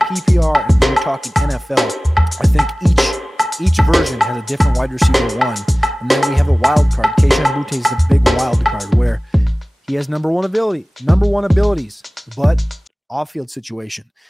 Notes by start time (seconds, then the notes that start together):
0.01 low woodblock
0.15 open hi-hat, cabasa
0.28 kick, open hi-hat, cabasa
0.42 open hi-hat, cabasa
0.55 low woodblock
0.69 kick, udu, cabasa
0.82 snare, open hi-hat, cabasa
0.96 open hi-hat, cabasa, low woodblock
1.23 open hi-hat, cabasa
1.36 kick, open hi-hat, cabasa, low woodblock
1.50 open hi-hat, cabasa
1.77 snare, open hi-hat, cabasa, low woodblock
1.90 open hi-hat, cabasa
2.05 udu, cabasa
2.17 udu, low woodblock
2.31 open hi-hat, cabasa
2.44 kick, open hi-hat, cabasa
2.59 open hi-hat, cabasa, low woodblock
2.85 kick, cabasa
2.98 snare, open hi-hat, cabasa, low woodblock
3.13 open hi-hat, cabasa
3.40 open hi-hat, cabasa, low woodblock
3.52 open hi-hat, cabasa
3.66 open hi-hat, udu, cabasa
3.79 kick, low woodblock
3.93 snare, open hi-hat, udu, cabasa
4.06 open hi-hat, cabasa
4.21 cabasa, low woodblock
4.48 open hi-hat, cabasa
4.60 kick, open hi-hat, cabasa, low woodblock
4.75 open hi-hat, cabasa
5.02 kick, udu, cabasa, low woodblock
5.14 snare, open hi-hat, cabasa
5.29 open hi-hat, cabasa
5.41 low woodblock
5.56 open hi-hat, cabasa
5.68 kick, open hi-hat, cabasa
5.83 open hi-hat, cabasa, low woodblock
6.10 snare, open hi-hat, cabasa
6.23 open hi-hat, cabasa, low woodblock
6.36 udu, cabasa
6.49 udu
6.64 open hi-hat, cabasa, low woodblock
6.76 kick, open hi-hat, cabasa
6.91 open hi-hat, cabasa
7.04 low woodblock
7.18 kick, open hi-hat, udu, cabasa
7.31 snare, open hi-hat, cabasa
7.45 open hi-hat, cabasa, low woodblock
7.72 open hi-hat, cabasa
7.85 open hi-hat, cabasa, low woodblock
7.98 open hi-hat, udu, cabasa
8.11 kick
8.25 snare, open hi-hat, udu, cabasa, low woodblock
8.39 open hi-hat, cabasa
8.53 kick, open hi-hat, cabasa
8.66 low woodblock
8.80 open hi-hat, cabasa
8.92 kick, open hi-hat, cabasa
9.07 open hi-hat, cabasa
9.34 kick, cabasa
9.47 open hi-hat, cabasa
9.61 open hi-hat, cabasa
9.88 open hi-hat, cabasa
10.01 open hi-hat, cabasa
10.15 open hi-hat, cabasa
10.43 open hi-hat, cabasa
10.55 open hi-hat, cabasa
10.70 cabasa
10.96 open hi-hat, cabasa
11.09 kick, open hi-hat, cabasa
11.23 open hi-hat, cabasa
11.50 kick, cabasa
11.63 open hi-hat, cabasa
11.78 open hi-hat, cabasa
12.04 open hi-hat, cabasa
12.17 open hi-hat, cabasa
12.31 open hi-hat, cabasa
12.44 kick
12.58 open hi-hat, cabasa
12.71 open hi-hat, cabasa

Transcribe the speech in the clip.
PPR, and when you're talking NFL, I think each each version has a different wide receiver one. And then we have a wild card. Kayshon Boutte is the big wild card where he has number one ability, number one abilities, but off-field situation.